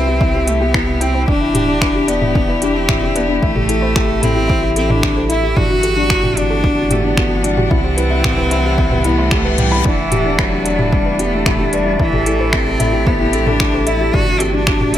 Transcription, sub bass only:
Already playing: C2
1.28 E1
3.43 A1
5.57 G1
7.71 C2
9.85 E1
12.00 A1
14.14 G1

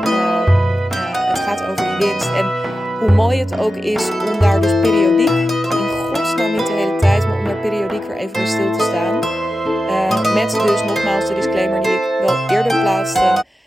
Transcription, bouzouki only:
0.06 D#5
0.93 G5
1.14 F#5
1.36 G5
1.78 F#5
2.01 D#5
2.23 E5
3.98 A4
4.04 A4
4.11 A4
4.20 A4
4.27 A4
4.34 A4
4.43 A4
4.51 A4
4.63 C5
4.85 D#5
5.27 E5
5.49 D#5
5.64 E5
5.72 D#5
6.15 E5
6.38 C5
6.59 B4
7.02 A4
8.35 C5
8.80 D#5
9.23 E5
10.11 D#5
10.17 E5
10.25 D#5
10.55 D#5
10.60 E5
10.68 D#5
10.88 D#5
10.96 C5
11.84 C5
12.28 E5
12.49 F#5
12.70 G5
13.16 F#5
13.36 F#5

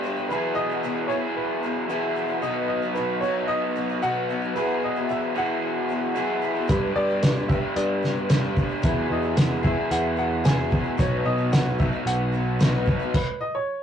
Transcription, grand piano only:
0.29 B4
0.55 D#5
1.08 C#5
1.37 B4
2.42 D#5
2.68 D#5
2.95 B4
3.21 C#5
3.41 E5
3.48 D#5
4.03 F#5
4.55 B4
4.84 D#5
5.11 E5
5.38 F#5
6.69 B4
6.96 D5
7.49 E5
7.76 D5
8.86 B4
9.12 D#5
9.65 E5
9.91 F#5
10.18 F#5
10.45 G#5
10.99 C#5
11.18 C#5
11.25 D#5
11.52 F#5
11.80 E5
12.07 F#5
13.15 B4
13.41 D#5
13.55 C#5

